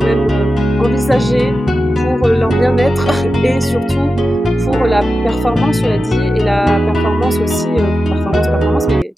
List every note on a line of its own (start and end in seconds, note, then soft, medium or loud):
0.00 0.22 C#2 medium
0.00 0.28 C#3 medium
0.00 0.56 G#3 medium
0.00 2.17 B3 medium
0.00 2.17 D#4 medium
0.00 0.59 F#4 medium
0.00 2.18 F#4 medium
0.00 2.19 G#4 medium
0.28 1.07 C#2 medium
0.28 2.50 C#3 medium
0.56 1.11 G#3 medium
0.84 1.38 B3 medium
1.11 1.56 B1 medium
1.11 2.56 G#3 medium
1.39 1.95 B3 medium
1.67 2.11 D#2 medium
1.67 2.23 F#4 medium
1.96 2.56 B3 medium
2.22 2.45 F1 medium
2.22 3.90 F#4 medium
2.47 3.29 F#1 medium
2.47 6.00 F#3 medium
2.47 4.12 A#3 medium
2.47 4.13 C#4 medium
2.47 4.14 F4 medium
2.52 4.14 G#4 medium
2.78 3.33 A#3 medium
3.06 3.61 C#4 medium
3.34 3.78 F1 medium
3.34 4.78 A#3 medium
3.63 4.16 C#4 medium
3.89 4.34 F#1 medium
3.89 4.44 F4 medium
4.16 4.72 A#3 medium
4.16 4.69 C#4 medium
4.16 4.78 C#4 medium
4.16 4.73 F4 medium
4.16 4.73 G#4 medium
4.45 4.67 A#1 medium
4.45 4.78 F4 medium
4.70 5.52 B1 medium
4.70 6.72 B2 medium
4.70 6.61 C#4 medium
4.70 6.62 D#4 medium
4.70 6.63 F#4 medium
4.74 6.64 A4 medium
5.01 5.55 A3 medium
5.29 5.83 D#4 medium
5.56 6.00 A1 medium
5.56 6.72 A3 medium
5.83 6.39 D#4 medium
6.11 6.56 B1 medium
6.11 6.98 F#4 medium
6.39 6.98 D#4 medium
6.63 7.55 E2 medium
6.63 6.93 E3 medium
6.63 8.83 B3 medium
6.63 8.29 D#4 medium
6.63 8.30 F#4 medium
6.69 8.31 G#4 medium
6.95 8.89 E3 medium
7.22 7.78 G#3 medium
7.50 8.05 D#4 medium
7.77 8.22 E2 loud
7.77 8.94 G#3 medium
8.06 8.60 D#4 medium
8.33 8.77 D#2 loud
8.33 9.02 F#4 medium
8.33 8.47 A#4 medium
8.33 8.46 D#5 medium
8.48 8.61 F#4 medium
8.48 8.60 B4 medium
8.61 8.94 D#4 medium
8.61 8.75 D#4 medium
8.61 8.74 G#4 medium
8.75 9.02 C#4 medium
8.75 8.89 F#4 medium
8.86 9.02 C#2 loud
8.86 9.02 C#3 medium
8.86 9.02 B3 medium
8.86 9.02 D#4 medium
8.86 9.02 F#4 medium
8.92 9.02 G#4 medium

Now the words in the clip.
même euh, envisager pour leur bien-être et surtout pour la performance, tu l'as dit, et la performance aussi, euh, performance, performance, mais